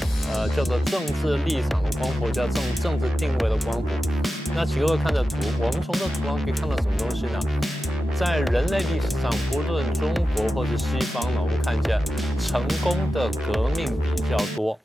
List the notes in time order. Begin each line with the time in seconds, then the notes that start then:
0.02 D2 D3 A3 E4 F4, kick, crash
0.23 closed hi-hat
0.34 closed hi-hat
0.44 D2
0.65 D2, closed hi-hat
0.87 snare
1.08 D2, closed hi-hat
1.50 closed hi-hat
1.71 D2, kick
1.92 D2, closed hi-hat
2.03 snare, closed hi-hat
2.34 C2, closed hi-hat
2.55 snare
2.77 D2, closed hi-hat
3.19 closed hi-hat
3.40 D2, kick
3.61 closed hi-hat
3.72 closed hi-hat
3.82 D2
4.03 D2, closed hi-hat
4.24 snare
4.46 D2, closed hi-hat
4.88 closed hi-hat
5.09 D2, kick
5.30 D2, closed hi-hat
5.41 snare, closed hi-hat
5.72 D2, closed hi-hat
5.93 snare
6.05 D2
6.15 closed hi-hat
6.47 D2
6.57 closed hi-hat
6.68 C2
6.78 D2 G4, kick
6.99 closed hi-hat
7.10 closed hi-hat
7.20 D2
7.41 D2, closed hi-hat
7.62 snare
7.84 D2, closed hi-hat
8.26 closed hi-hat
8.47 D2, kick
8.68 D2, closed hi-hat
8.79 snare, closed hi-hat
9.10 C2, closed hi-hat
9.32 snare
9.53 D2, closed hi-hat
9.95 closed hi-hat
10.16 D2, kick
10.37 closed hi-hat
10.49 closed hi-hat
10.58 D2
10.79 D2, closed hi-hat
11.01 snare
11.22 D2, closed hi-hat
11.64 closed hi-hat
11.85 D2, kick
12.06 D2, closed hi-hat
12.18 snare, closed hi-hat
12.48 C2, closed hi-hat
12.70 D2, snare
12.91 closed hi-hat
13.12 D2
13.33 closed hi-hat
13.54 D2 D4 F4 A4, kick
13.75 closed hi-hat
13.87 A4, closed hi-hat
13.96 D2
14.08 A4
14.17 D2, closed hi-hat
14.29 A4
14.39 snare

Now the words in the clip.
呃，叫做政治立场的光谱，叫政政治定位的光谱。那请各位看这图，我们从这图上可以看到什么东西呢？在人类历史上，不论中国或是西方呢，我们看见成功的革命比较多。